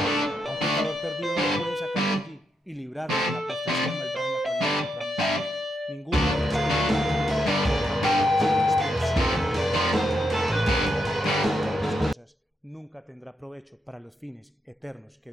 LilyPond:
<<
  \new Staff \with { instrumentName = "Overdriven electric guitar" } { \time 4/4 \key g \mixolydian \tempo 4 = 158 a'4 d''4 d''4 c''8 b'8~ | b'4 r2. | a'4 d''4 d''8. c''8. e''8 | d''4 d''8 e''8 d''4. r8 |
d''4 f''4 f''4 e''8 d''8 | d''4 g''4 g''4 f''8 e''8 | a'4 d''4 c''4 a'8 b'8~ | b'2. r4 | }
  \new Staff \with { instrumentName = "Distorted electric guitar" } { \clef bass \time 4/4 \key g \mixolydian <d a d'>8 r4 <d a d'>8 r4. <g, d g>8 | r4 <g, d g>8 r2 r8 | <f, c f>8 r4 <f, c f>8 r2 | <g, d g>8 r4 <g, d g>8 r2 |
<d a d'>8 r4 <d a d'>8 r4. <g, d g>8 | r4 <g, d g>8 r2 r8 | <f, c f>8 r4 <f, c f>8 r2 | <g, d g>8 r4 <g, d g>8 r2 | }
  \new Staff \with { instrumentName = "Picked electric bass" } { \clef bass \time 4/4 \key g \mixolydian r1 | r1 | r1 | r1 |
d,8 d,8 d,8 d,8 d,8 d,8 d,8 g,,8 | g,,8 g,,8 g,,8 g,,8 g,,8 g,,8 g,,8 e,,8 | f,,8 f,,8 f,,8 f,,8 f,,8 f,,8 f,,8 a,,8 | g,,8 g,,8 g,,8 g,,8 g,,8 g,,8 g,,8 d,8 | }
  \new DrumStaff \with { instrumentName = "Drums" } \drummode { \time 4/4 r4 r4 r4 r4 | r4 r4 r4 r4 | r4 r4 r4 r4 | r4 r4 r4 r4 |
<cymc bd>8 cymc8 cymc8 cymc8 <cymc sn>8 cymc8 cymc8 cymc8 | <cymc bd>8 cymc8 cymc8 cymc8 <cymc sn>8 cymc8 cymc8 cymc8 | <cymc bd>8 cymc8 cymc8 cymc8 <cymc sn>8 cymc8 cymc8 cymc8 | <cymc bd>8 cymc8 cymc8 cymc8 <cymc sn>8 cymc8 sn8 sn8 | }
>>